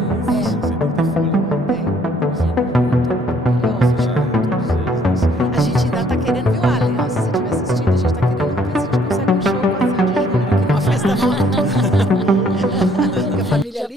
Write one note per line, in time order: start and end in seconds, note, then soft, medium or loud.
0.10 0.25 E2 medium
0.28 0.38 B3 medium
0.45 0.56 A2 medium
0.63 0.73 E2 medium
0.81 0.87 D3 medium
0.98 1.09 E3 medium
1.16 1.26 E3 medium
1.34 1.40 G3 medium
1.51 1.66 D3 medium
1.69 1.79 B3 medium
1.87 1.97 G2 medium
2.04 2.14 E3 medium
2.22 2.28 D3 medium
2.40 2.50 E2 medium
2.57 2.67 B3 medium
2.75 2.90 B2 loud
2.92 3.08 B2 medium
3.10 3.20 F#3 medium
3.28 3.38 E2 medium
3.46 3.56 B2 medium
3.63 3.69 A2 medium
3.81 3.91 B2 loud
3.99 4.09 B2 medium
4.16 4.22 D3 medium
4.34 4.49 A2 medium
4.52 4.62 F#3 medium
4.69 4.79 E2 medium
4.87 4.97 B2 medium
5.05 5.20 F#2 medium
5.22 5.28 E2 medium
5.40 5.50 B2 medium
5.58 5.64 D3 medium
5.75 5.90 B2 medium
5.93 6.03 F#3 medium
6.11 6.20 E2 medium
6.28 6.38 B2 medium
6.46 6.52 A2 medium
6.63 6.73 B2 medium
6.81 6.91 B2 medium
6.99 7.05 D3 medium
7.16 7.31 A2 medium
7.34 7.44 F#3 medium
7.52 7.62 E2 medium
7.69 7.79 B2 medium
7.87 8.02 F#2 medium
8.05 8.11 E2 medium
8.22 8.32 B2 medium
8.40 8.46 D3 medium
8.58 8.72 G2 medium
8.75 8.85 D4 medium
8.93 9.03 B2 medium
9.10 9.20 G2 medium
9.28 9.34 F#3 medium
9.46 9.56 G3 loud
9.63 9.73 G3 medium
9.81 9.87 B3 medium
9.99 10.14 F#3 medium
10.16 10.26 D4 medium
10.34 10.44 B2 medium
10.52 10.62 G2 medium
10.69 10.84 D3 medium
10.87 10.93 B2 medium
11.05 11.15 G3 medium
11.22 11.28 B3 medium
11.40 11.55 G2 medium
11.58 11.68 D4 medium
11.75 11.85 B2 medium
11.93 12.03 G2 medium
12.10 12.16 F#3 medium
12.28 12.38 G3 medium
12.46 12.56 G3 medium
12.63 12.69 B3 medium
12.81 12.96 F#3 medium
12.99 13.09 D4 medium
13.16 13.26 B2 medium
13.34 13.44 G2 medium
13.52 13.62 D3 medium